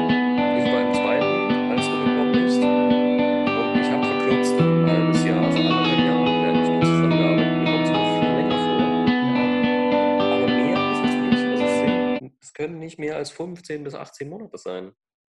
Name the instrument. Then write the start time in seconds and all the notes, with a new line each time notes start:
clean electric guitar
Already playing: D#4 G#4
0.09 B3
0.38 D4
0.65 B3
0.94 D4
1.21 G4
1.50 B3
1.78 G4
2.06 B3
2.34 B3
2.62 D4
2.90 B3
3.19 D4
3.47 G4
3.75 B3
4.03 G4
4.31 B3
4.59 E3
4.87 D#4
5.15 B3
5.43 C#4
5.56 D#4
5.71 F#4
5.84 G#4
5.98 B3
6.27 G#4
6.55 B3
6.82 E3
7.11 D#4
7.38 B3
7.66 D#4
7.94 G#4
8.22 B3
8.51 G#4
8.79 B3
9.07 B3
9.35 D4
9.63 B3
9.92 D4
10.20 G4
10.48 B3
10.76 G4
11.04 B3
11.32 B3
11.60 D4
11.88 B3
12.16 D4